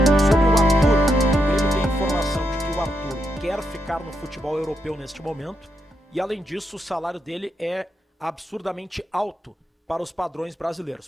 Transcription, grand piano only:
0.06 D4
0.31 E4
0.83 D4
1.08 C4
1.33 D4
1.84 C4
2.10 D4
2.35 E4
2.86 D4
3.11 C4
3.36 D4
3.88 C4
4.13 D4
4.39 E4
4.89 D4
5.15 C4
5.40 D4
5.91 C4
6.16 D4
6.42 E4
6.93 D4
7.18 C4

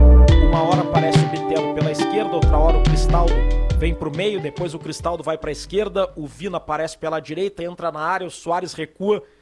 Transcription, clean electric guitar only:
Already playing: A4
0.32 B4
0.97 G4
1.59 A4
2.01 G4
2.69 F#4
3.30 B4
4.38 A4
5.03 C5
5.45 B4

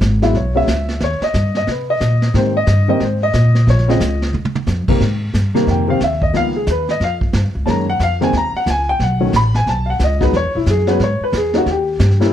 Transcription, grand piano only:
0.22 F#3 G#3 B3 E4 E5
0.37 C#5
0.55 F#3 G#3 B3 C#4 E5
1.04 C#5
1.23 D#5
1.57 D#5
1.71 B4
1.90 D#5
2.34 D#3 G3 A#3 C4 C5
2.57 D#5
2.88 D#3 G3 A#3 C4 D#5
3.04 C5
3.23 D#5
3.70 C#5
3.88 C#3 F3 G#3 C4 D#5
4.89 C3 D#3 G3 A#3
5.55 C3 D#3 G3 A#3
5.71 G5
5.88 C3 D#3 G3 C4 F5
6.04 E5
6.23 D#5
6.33 D#3 F3 A#3 B3 F5
6.56 G#4
6.71 B4
6.91 D#5
7.04 F5
7.66 D#3 G#3 A#3 C#4 A5
7.70 A#5
7.90 F#5
8.03 F5
8.21 D#3 G#3 A#3 C4 G#5
8.37 A#5
8.57 F#5
8.70 G#5
8.89 G5
9.03 F#5
9.20 D#3 F#3 A3 C#4
9.36 B5
9.56 G#5
9.69 A5
9.86 F5
9.90 F#5
10.04 D#5
10.21 F#3 G#3 B3 D#4 B4
10.37 C#5
10.56 E4
10.70 G#4
10.87 F#3 G#3 B3 C#4 B4
11.04 C#5
11.24 B4
11.37 G#4
11.54 G3 A#3 C#4 D#4 F#4
11.71 G4
12.20 G3 A#3 C#4 E4

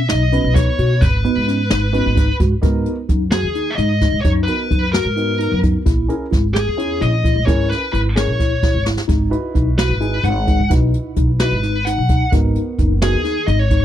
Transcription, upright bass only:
0.10 B1
0.44 B1
0.79 B2
1.02 G#1
1.36 G#2
1.71 G#1
2.06 G#1
2.40 G#2
2.63 G#2
3.09 F#2
3.43 D#2
3.78 G#2
4.12 G#2
4.25 F#2
4.71 F#2
5.05 G#2
5.52 F#2
5.86 A#1
6.32 G#1
6.68 E2
7.01 A#1
7.36 A#2
7.48 G#1
7.93 G#1
8.27 A#1
8.74 G#1
9.09 G#1
9.55 B1
9.89 G#1
10.23 G#1
10.59 G#2
10.71 B1
11.17 B1
11.51 G#1
11.98 B1
12.33 G#1
12.79 F#1
13.13 D#2
13.48 G#1

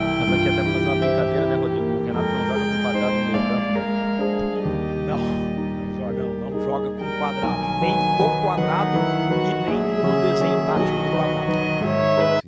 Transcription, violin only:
Already playing: G5
1.02 E5
2.14 G5
3.34 F5
4.63 D#5
7.00 G5
7.42 G#5
8.57 F#5
9.68 E5
10.76 D#5
11.48 D#5
11.84 E5

